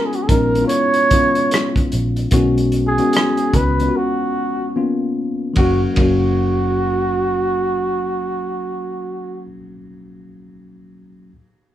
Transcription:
0.00 0.24 D#3 medium
0.00 0.24 G#3 medium
0.00 0.24 B3 medium
0.00 0.24 C#4 medium
0.00 0.25 F4 medium
0.06 0.17 G#4 medium
0.13 0.24 F#4 medium
0.13 closed hi-hat soft
0.23 0.30 G#4 medium
0.28 0.63 A#1 medium
0.28 0.53 D#3 medium
0.28 0.54 G#3 medium
0.28 0.54 B3 medium
0.28 0.54 C#4 medium
0.28 0.54 D#4 medium
0.28 0.67 A#4 medium
0.28 kick medium
0.28 closed hi-hat medium
0.55 1.08 D#3 medium
0.55 1.08 G#3 soft
0.55 1.09 B3 soft
0.55 1.09 C#4 soft
0.55 0.61 E4 soft
0.55 closed hi-hat soft
0.65 1.12 F4 medium
0.65 1.86 C#5 medium
0.69 closed hi-hat medium
0.94 closed hi-hat soft
1.11 2.26 D#3 medium
1.11 2.27 G#3 medium
1.11 2.27 B3 medium
1.11 2.27 C#4 medium
1.11 2.28 F4 medium
1.11 kick medium
1.11 closed hi-hat medium
1.35 closed hi-hat soft
1.51 cross-stick medium
1.51 closed hi-hat medium
1.76 kick medium
1.76 closed hi-hat soft
1.92 2.25 A#1 medium
1.92 closed hi-hat medium
2.16 closed hi-hat soft
2.31 2.98 B1 medium
2.31 2.93 D#3 medium
2.31 2.93 G#3 medium
2.31 2.94 B3 medium
2.31 2.94 C#4 medium
2.31 2.94 F#4 loud
2.31 kick loud
2.31 closed hi-hat medium
2.58 closed hi-hat soft
2.72 closed hi-hat soft
2.87 3.57 G#4 medium
2.98 3.72 D#3 medium
2.98 3.72 G#3 medium
2.98 3.73 B3 medium
2.98 3.73 C#4 medium
2.98 3.73 F#4 medium
2.98 closed hi-hat soft
3.13 cross-stick loud
3.13 closed hi-hat medium
3.37 closed hi-hat soft
3.54 3.87 C#2 medium
3.54 3.98 B4 medium
3.54 kick medium
3.54 closed hi-hat medium
3.80 4.75 D#3 medium
3.80 4.76 G#3 soft
3.80 4.75 B3 soft
3.80 4.75 C#4 soft
3.80 3.85 F4 soft
3.80 closed hi-hat soft
3.89 4.80 F#4 medium
3.97 4.76 F#4 medium
4.76 5.52 D#3 medium
4.76 5.53 A#3 medium
4.76 5.53 B3 medium
4.76 5.53 C#4 medium
4.76 5.53 F4 medium
5.53 5.81 D#3 medium
5.53 5.82 F#3 medium
5.53 5.83 A#3 medium
5.53 5.83 F#4 medium
5.53 kick medium
5.53 ride medium
5.58 5.84 F#1 medium
5.58 5.85 C#4 medium
5.58 5.85 F#4 medium
5.94 9.43 D#3 medium
5.94 9.45 F#3 medium
5.94 kick medium
5.94 ride medium
5.98 9.48 F#1 medium
5.98 9.47 A#3 medium
5.98 9.49 C#4 medium
5.98 9.48 F#4 medium
6.02 9.51 F#4 medium

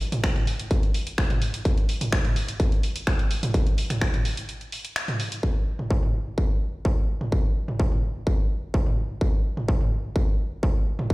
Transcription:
0.12 closed hi-hat medium
0.12 mid tom medium
0.24 finger snap loud
0.24 kick loud
0.24 closed hi-hat medium
0.36 closed hi-hat soft
0.36 mid tom medium
0.47 open hi-hat medium
0.59 closed hi-hat medium
0.71 kick loud
0.71 closed hi-hat medium
0.83 closed hi-hat soft
0.94 open hi-hat loud
1.07 closed hi-hat medium
1.18 finger snap loud
1.18 kick loud
1.18 closed hi-hat medium
1.30 closed hi-hat soft
1.30 mid tom medium
1.42 open hi-hat medium
1.54 closed hi-hat medium
1.65 kick loud
1.65 closed hi-hat medium
1.77 closed hi-hat soft
1.89 open hi-hat loud
2.01 closed hi-hat medium
2.01 mid tom medium
2.12 finger snap loud
2.12 kick loud
2.12 closed hi-hat medium
2.25 closed hi-hat soft
2.25 mid tom medium
2.36 open hi-hat medium
2.48 closed hi-hat medium
2.60 kick loud
2.60 closed hi-hat medium
2.72 closed hi-hat soft
2.83 open hi-hat loud
2.96 closed hi-hat medium
3.07 finger snap loud
3.07 kick loud
3.07 closed hi-hat medium
3.19 closed hi-hat soft
3.31 open hi-hat medium
3.43 closed hi-hat medium
3.43 mid tom loud
3.54 kick loud
3.54 closed hi-hat medium
3.67 closed hi-hat soft
3.78 open hi-hat loud
3.90 finger snap soft
3.90 closed hi-hat medium
3.90 mid tom medium
4.01 finger snap loud
4.01 kick loud
4.01 closed hi-hat medium
4.14 closed hi-hat soft
4.14 mid tom medium
4.25 open hi-hat medium
4.37 closed hi-hat medium
4.49 closed hi-hat medium
4.61 closed hi-hat soft
4.72 open hi-hat loud
4.85 closed hi-hat medium
4.96 finger snap loud
4.96 closed hi-hat medium
5.08 closed hi-hat soft
5.08 mid tom medium
5.20 open hi-hat medium
5.32 closed hi-hat medium
5.43 kick loud
5.79 mid tom medium
5.90 kick loud
6.03 mid tom medium
6.38 kick loud
6.85 kick loud
7.21 mid tom medium
7.32 kick loud
7.68 mid tom medium
7.80 kick loud
7.92 mid tom medium
8.27 kick loud
8.74 kick loud
8.86 mid tom medium
9.21 kick loud
9.57 mid tom medium
9.68 kick loud
9.81 mid tom medium
10.16 kick loud
10.63 kick loud
10.99 mid tom medium
11.10 kick loud

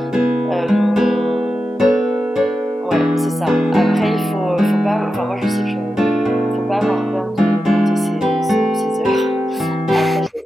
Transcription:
0.00 0.66 C#3 medium
0.13 0.92 B3 medium
0.13 0.92 E4 medium
0.13 0.92 G#4 medium
0.68 1.77 G#3 medium
0.96 1.75 B3 medium
0.96 1.75 E4 medium
0.96 1.76 G#4 medium
1.80 2.88 B3 medium
1.80 2.31 D4 medium
1.80 2.31 A4 medium
1.80 2.31 C#5 medium
2.35 2.87 D4 medium
2.35 2.87 A4 medium
2.35 2.87 C#5 medium
2.91 3.99 E3 medium
2.91 3.27 B3 medium
2.91 3.27 D4 medium
2.91 3.27 G#4 medium
3.46 3.70 B3 medium
3.46 3.70 D4 medium
3.46 3.70 G#4 medium
3.74 4.53 G#3 medium
3.74 4.53 D#4 medium
3.74 4.54 F#4 medium
4.02 5.11 E3 medium
4.58 5.13 G#3 medium
4.58 5.14 D#4 medium
4.58 5.14 F#4 medium
5.14 6.22 B2 medium
5.41 5.93 G#3 medium
5.41 5.93 D#4 medium
5.41 5.93 F#4 medium
5.97 6.76 A3 medium
5.97 6.77 D4 medium
5.97 6.77 F4 medium
6.25 7.34 B2 medium
6.81 7.18 A3 medium
6.81 7.19 D4 medium
6.81 7.19 F4 medium
7.37 8.46 E3 medium
7.37 7.53 G#3 medium
7.37 7.54 D4 medium
7.37 7.54 F4 medium
7.65 8.16 G#3 medium
7.65 8.16 D4 medium
7.65 8.17 F4 medium
8.21 9.00 C4 medium
8.21 9.00 G4 medium
8.21 9.00 B4 medium
8.49 9.57 A3 medium
9.05 9.84 C4 medium
9.05 9.84 G4 medium
9.05 9.84 B4 medium
9.60 10.27 E3 medium
9.88 10.27 C4 medium
9.88 10.27 G4 medium
9.88 10.27 B4 medium

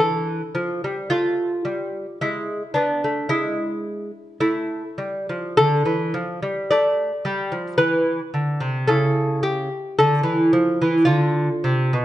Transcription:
0.00 0.40 E3 medium
0.00 1.08 A4 medium
0.55 0.82 F3 medium
0.84 1.11 G3 medium
1.10 1.51 A3 medium
1.10 2.17 F4 medium
1.65 2.05 G3 medium
2.21 2.61 G#3 medium
2.21 2.74 E4 medium
2.74 3.02 B3 medium
2.74 3.28 D4 medium
3.04 3.30 A3 soft
3.29 4.10 G#3 medium
3.29 4.37 E4 medium
4.40 4.82 A3 medium
4.40 5.52 E4 medium
4.98 5.26 G3 medium
5.29 5.56 F3 medium
5.57 5.85 D3 medium
5.57 6.67 A4 loud
5.85 6.13 E3 medium
6.14 6.41 F3 medium
6.42 6.69 G3 medium
6.71 7.11 A3 medium
6.71 7.76 D5 medium
7.25 7.51 G3 medium
7.52 7.78 F3 medium
7.78 8.19 E3 medium
7.78 8.85 B4 medium
8.34 8.61 D3 medium
8.60 8.88 C3 medium
8.87 9.68 C#3 medium
8.87 11.04 E4 soft
8.87 9.42 A4 medium
9.43 9.96 G4 medium
9.99 10.23 D3 medium
9.99 11.04 A4 medium
10.23 10.51 E3 medium
10.53 10.79 F3 medium
10.82 11.06 E3 medium
11.05 11.48 D3 medium
11.05 12.05 F4 medium
11.64 11.91 C3 medium
11.93 12.05 B2 medium

